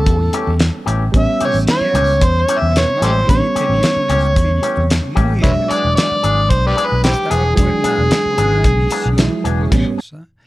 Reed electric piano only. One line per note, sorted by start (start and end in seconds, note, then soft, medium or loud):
0.00 1.09 G3 medium
0.00 1.10 B3 medium
0.00 1.11 C#4 medium
1.12 3.24 G3 medium
1.12 3.25 B3 medium
1.12 3.26 C#4 medium
3.27 5.39 G3 medium
3.27 5.39 B3 medium
3.27 5.40 C#4 medium
5.42 7.53 F#3 medium
5.42 7.54 G#3 medium
5.42 7.55 D4 medium
7.56 9.14 F#3 medium
7.56 9.15 G#3 medium
7.56 9.16 D4 medium
9.18 9.71 F#3 soft
9.18 9.72 G#3 soft
9.18 9.72 E4 medium
9.71 10.01 G3 medium
9.71 10.01 B3 medium
9.71 10.01 C#4 medium